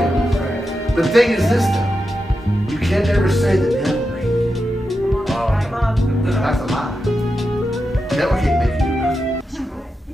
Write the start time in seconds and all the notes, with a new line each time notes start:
Already playing: A#3 F5 G5
0.00 F2 F3 D#4 F4 G4 G#4 A#4
0.17 kick
0.32 D#5, kick, closed hi-hat
0.67 closed hi-hat
0.89 kick, closed hi-hat
1.03 snare, clap, closed hi-hat
1.27 muted fingered electric bass stroke
1.39 G2 G5, closed hi-hat
1.73 closed hi-hat
2.08 closed hi-hat
2.30 kick
2.46 G#2
2.68 snare
2.81 F2, snare
3.03 F2, snare
3.14 G1 G3 A#3 C4 F4 A#4, kick, closed hi-hat
3.19 A5
3.49 closed hi-hat
3.71 C5, closed hi-hat
3.85 snare, clap, closed hi-hat
4.09 muted fingered electric bass stroke
4.21 A#1 A#4, open hi-hat
4.55 A4, closed hi-hat
4.88 F#4, closed hi-hat
4.94 G4
5.12 kick
5.26 muted fingered electric bass stroke, snare, clap, closed hi-hat
5.48 G1, kick
5.61 closed hi-hat
5.82 A1, kick
5.96 G#1 G#3 A#3 B3 C#4 F#4, kick, closed hi-hat
6.01 B3 A#4
6.31 closed hi-hat
6.53 kick, closed hi-hat
6.69 snare, clap, closed hi-hat
6.90 muted fingered electric bass stroke
7.04 A#1 G#4, closed hi-hat
7.38 closed hi-hat
7.62 A#4
7.73 B4, closed hi-hat
7.95 D#5, kick
8.09 C#5, snare, clap, closed hi-hat
8.31 B1 F#5, kick
8.44 D#2 F5, kick, closed hi-hat
8.65 D#5, kick
8.79 D2 D3 F3 C4 E4 F4 G4 E5 G5, kick, closed hi-hat
9.03 F5
9.14 E5, closed hi-hat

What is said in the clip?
yeah. him. But the thing is this, though. You can never say the devil made me do it. Come on, that's oh. right. That's a lie. Devil can't make you do nothing.